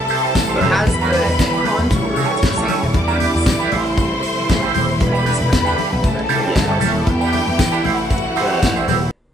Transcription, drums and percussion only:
0.08 open hi-hat medium
0.08 tambourine medium
0.35 kick loud
0.35 snare loud
0.35 closed hi-hat medium
0.35 tambourine loud
0.35 high conga medium
0.61 open hi-hat medium
0.61 tambourine medium
0.61 high conga loud
0.86 kick loud
0.86 closed hi-hat medium
0.86 muted conga medium
1.01 tambourine medium
1.12 open hi-hat medium
1.12 tambourine medium
1.12 muted conga medium
1.27 tambourine soft
1.39 kick loud
1.39 snare loud
1.39 closed hi-hat medium
1.39 tambourine loud
1.39 high conga medium
1.53 tambourine medium
1.64 open hi-hat medium
1.64 muted conga medium
1.79 tambourine soft
1.90 kick loud
1.90 closed hi-hat medium
1.90 tambourine medium
1.90 low conga medium
2.16 open hi-hat medium
2.16 tambourine medium
2.16 low conga medium
2.43 kick loud
2.43 snare loud
2.43 closed hi-hat medium
2.43 tambourine loud
2.43 high conga medium
2.56 tambourine soft
2.68 open hi-hat medium
2.68 tambourine medium
2.68 high conga medium
2.82 tambourine soft
2.94 kick loud
2.94 closed hi-hat medium
2.94 muted conga medium
3.08 tambourine medium
3.20 open hi-hat medium
3.20 tambourine medium
3.20 muted conga medium
3.34 tambourine soft
3.46 kick loud
3.46 snare loud
3.46 closed hi-hat medium
3.46 tambourine loud
3.46 high conga medium
3.60 tambourine soft
3.72 open hi-hat medium
3.72 muted conga medium
3.86 tambourine soft
3.97 kick loud
3.97 closed hi-hat medium
3.97 tambourine medium
3.97 muted conga soft
4.23 open hi-hat medium
4.23 tambourine medium
4.49 kick loud
4.49 snare loud
4.49 closed hi-hat medium
4.49 tambourine medium
4.49 high conga medium
4.63 tambourine soft
4.75 open hi-hat medium
4.75 tambourine medium
4.75 high conga medium
4.88 tambourine soft
5.00 kick loud
5.00 closed hi-hat medium
5.00 muted conga medium
5.15 tambourine medium
5.26 open hi-hat medium
5.26 tambourine medium
5.26 muted conga medium
5.40 tambourine soft
5.53 kick loud
5.53 snare loud
5.53 closed hi-hat medium
5.53 tambourine loud
5.53 high conga medium
5.66 tambourine medium
5.78 open hi-hat medium
5.78 muted conga medium
6.04 kick loud
6.04 closed hi-hat medium
6.04 tambourine medium
6.04 low conga medium
6.29 open hi-hat medium
6.29 tambourine medium
6.29 low conga medium
6.55 kick loud
6.55 snare loud
6.55 closed hi-hat medium
6.55 tambourine medium
6.55 high conga medium
6.81 open hi-hat medium
6.81 tambourine medium
6.81 high conga loud
6.95 tambourine soft
7.07 kick loud
7.07 closed hi-hat medium
7.07 muted conga medium
7.21 tambourine medium
7.32 open hi-hat medium
7.32 tambourine medium
7.32 muted conga medium
7.59 kick loud
7.59 snare loud
7.59 closed hi-hat medium
7.59 tambourine loud
7.59 high conga medium
7.73 tambourine medium
7.84 open hi-hat medium
7.84 muted conga medium
7.98 tambourine soft
8.10 kick loud
8.10 closed hi-hat medium
8.10 tambourine medium
8.10 muted conga soft
8.36 open hi-hat medium
8.36 tambourine medium
8.63 kick loud
8.63 snare loud
8.63 closed hi-hat medium
8.63 tambourine loud
8.63 high conga medium
8.76 tambourine soft
8.88 open hi-hat medium
8.88 tambourine medium
8.88 high conga medium
9.02 tambourine soft

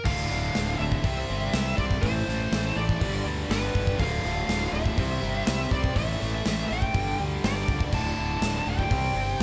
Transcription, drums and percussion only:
0.05 kick loud
0.05 crash loud
0.31 snare soft
0.55 snare loud
0.55 open hi-hat medium
0.92 kick medium
1.04 kick loud
1.04 open hi-hat medium
1.53 snare loud
1.53 open hi-hat medium
1.78 kick medium
1.91 kick medium
2.03 kick loud
2.03 open hi-hat medium
2.28 snare soft
2.52 snare loud
2.52 open hi-hat medium
2.89 kick medium
3.01 kick loud
3.01 open hi-hat medium
3.51 snare loud
3.51 open hi-hat medium
3.75 kick medium
3.87 kick medium
3.99 kick loud
3.99 open hi-hat medium
4.25 snare soft
4.49 snare loud
4.49 open hi-hat medium
4.86 kick medium
4.98 kick medium
4.98 open hi-hat medium
5.47 snare loud
5.47 open hi-hat medium
5.71 kick medium
5.84 kick medium
5.96 kick medium
5.96 open hi-hat medium
6.21 snare soft
6.45 snare medium
6.45 open hi-hat medium
6.82 kick medium
6.94 kick loud
6.94 open hi-hat medium
7.44 snare loud
7.44 open hi-hat medium
7.68 kick medium
7.80 kick medium
7.92 kick loud
7.92 crash loud
8.42 snare loud
8.42 open hi-hat medium
8.79 kick medium
8.91 kick loud
8.91 open hi-hat medium

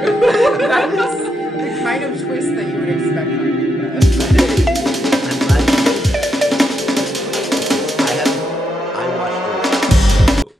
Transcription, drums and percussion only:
4.01 kick loud
4.01 ride medium
4.01 shaker medium
4.12 closed hi-hat soft
4.20 snare soft
4.20 ride medium
4.20 shaker medium
4.30 kick medium
4.38 snare loud
4.38 ride medium
4.38 shaker medium
4.49 snare medium
4.49 closed hi-hat soft
4.57 kick medium
4.57 ride medium
4.75 ride medium
4.75 shaker medium
4.86 snare soft
4.94 ride medium
4.94 shaker medium
5.04 snare soft
5.12 snare loud
5.12 ride medium
5.12 shaker medium
5.23 snare soft
5.31 snare soft
5.31 ride medium
5.31 shaker medium
5.41 snare medium
5.49 kick loud
5.49 ride medium
5.49 shaker medium
5.59 snare soft
5.68 snare medium
5.68 open hi-hat medium
5.68 ride medium
5.73 snare medium
5.73 ride medium
5.78 snare loud
5.78 ride medium
5.85 snare loud
5.85 ride medium
5.85 shaker medium
5.96 ride soft
6.04 kick medium
6.04 ride medium
6.04 shaker medium
6.23 ride medium
6.23 shaker medium
6.32 snare soft
6.41 ride medium
6.41 shaker medium
6.51 snare soft
6.51 closed hi-hat soft
6.59 snare loud
6.59 ride medium
6.59 shaker medium
6.70 snare soft
6.70 closed hi-hat soft
6.78 ride medium
6.78 shaker medium
6.88 snare medium
6.97 snare soft
6.97 ride medium
6.97 shaker medium
7.06 closed hi-hat soft
7.15 snare soft
7.15 ride medium
7.15 shaker medium
7.33 snare loud
7.33 ride medium
7.33 shaker medium
7.43 closed hi-hat soft
7.52 snare medium
7.52 ride medium
7.52 shaker medium
7.57 ride medium
7.62 ride medium
7.66 ride medium
7.66 shaker medium
7.70 snare medium
7.70 ride medium
7.88 ride medium
7.88 shaker medium
7.99 snare medium
7.99 snare soft
8.07 snare loud
8.07 ride medium
8.07 shaker medium
8.25 snare medium
8.25 ride medium
8.25 shaker medium
9.64 snare medium
9.73 snare medium
9.83 snare medium
9.91 kick loud
9.91 crash medium
9.91 ride medium
9.91 shaker medium
10.01 closed hi-hat soft
10.09 snare soft
10.09 ride medium
10.09 shaker medium
10.19 kick medium
10.28 snare loud
10.28 ride medium
10.28 shaker medium
10.37 snare medium
10.37 closed hi-hat soft

